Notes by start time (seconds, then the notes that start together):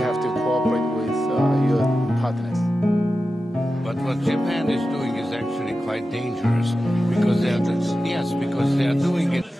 Already playing: D#3 A#3 F#4
0.36 D#4
0.65 A#3
1.08 F#4
1.37 C#3
1.79 C3
2.08 A#2
2.51 F3
2.82 G#3
3.54 C3
3.96 C#3
4.26 D#3 A#3 C#4 F#4
4.67 A#3
4.99 C#4
5.41 F#4
5.71 F4
6.13 F#4
6.43 A#2
6.85 F3
7.16 G#3
7.58 C#4
7.88 G#4
8.30 C#4
8.59 C#3
9.01 F3
9.32 C4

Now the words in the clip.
have to cooperate with uh, your partners. But what Japan is doing is actually quite dangerous because they are yes because they are doing it